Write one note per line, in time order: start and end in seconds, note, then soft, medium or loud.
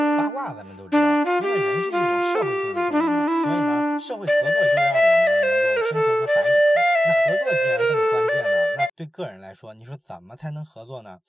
0.00 0.25 D4 medium
0.92 1.22 D4 loud
1.26 1.40 F4 medium
1.42 1.89 G4 loud
1.92 2.37 F4 medium
2.35 2.44 A4 medium
2.42 2.74 G4 loud
2.75 2.91 F4 medium
2.92 3.02 D4 medium
3.00 3.09 E4 medium
3.07 3.29 D4 medium
3.27 3.45 E4 medium
3.44 3.96 D4 medium
4.27 4.42 D5 medium
4.44 4.79 D5 loud
4.77 4.93 F5 medium
4.93 5.28 E5 loud
5.27 5.44 D5 medium
5.43 5.78 C5 medium
5.76 5.83 A#4 medium
5.81 5.87 A4 medium
5.85 5.93 A#4 medium
5.94 6.25 A4 medium
6.27 6.43 D5 medium
6.43 6.78 D5 medium
6.76 6.97 F5 medium
6.95 7.30 E5 medium
7.28 7.45 D5 medium
7.45 7.76 C5 medium
7.78 7.95 A#4 medium
7.94 8.30 A4 medium
8.28 8.43 D5 medium
8.44 8.75 D5 medium
8.78 8.84 F5 medium